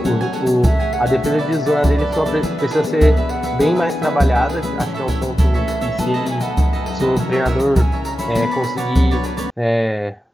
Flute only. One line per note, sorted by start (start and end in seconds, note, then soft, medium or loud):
0.65 0.95 E5 loud
0.94 1.07 F#5 loud
1.08 1.36 E5 medium
1.40 1.46 D5 medium
1.67 1.85 E5 medium
1.84 2.28 D5 medium
3.02 3.32 E5 medium
3.30 3.63 F#5 medium
3.61 4.50 G#5 medium
5.40 6.01 E5 medium
5.99 6.29 A5 loud
6.30 6.44 G#5 medium
6.42 6.87 F#5 medium
7.77 7.82 A#5 medium
7.81 8.04 G#5 medium
8.05 8.17 A#5 medium
8.18 8.79 B5 loud
8.77 9.23 F#5 medium